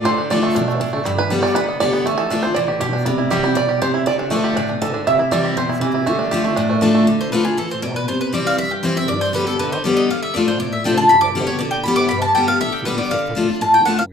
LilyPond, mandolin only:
\new Staff \with { instrumentName = "Mandolin" } { \time 4/4 \key d \dorian \tempo 4 = 239 r1 | r1 | r1 | r1 |
r1 | r1 | r1 | r8 c''8 b'8 gis'8 a'8 c''8 d''8 b'8 |
c''8 b'8 d''8 f''8 e''8 g'8 c''8 e''8 | d''8 c''8 b'8 a'8 b'8 c''8 d''8 ees''8 | f''8 e''8 d''8 c''8 d''8 e''8 g''8 a''8 | b''8 d'''8 r8 cis''8 d''8 g''8 b''8 d'''8 |
b''8 a''8 g''8 f''8 e''8 g'8 b'8 d''8 | f''4. r8 a''8 g''8 fis''8 f''8 | }